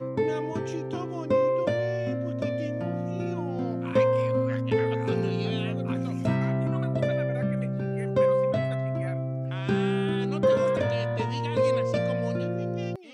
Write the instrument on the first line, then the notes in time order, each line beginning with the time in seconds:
nylon-string guitar
Already playing: C3 G3 E4 C5
0.17 A4
0.55 C3 G4
0.93 E4
1.30 C5
1.67 A#2 D5
2.06 C4
2.42 D5
2.81 F3
3.19 F4
3.59 C4
3.95 A#2 C5
4.34 C4
4.71 A4
5.07 F3 G4
5.50 C4
5.88 C4
6.25 C3 G3 E4 E5
6.29 G4
6.67 E4
6.95 E5
7.02 D5
7.42 G3
7.79 G4
8.16 C5
8.54 C3 E5
8.95 E4
9.69 G3 G4
10.08 E4
10.43 C5
10.52 A#4
10.57 C5
10.77 C5
10.81 A#2 D5
11.19 A#4
11.56 C5
11.94 F3 D5
12.35 F4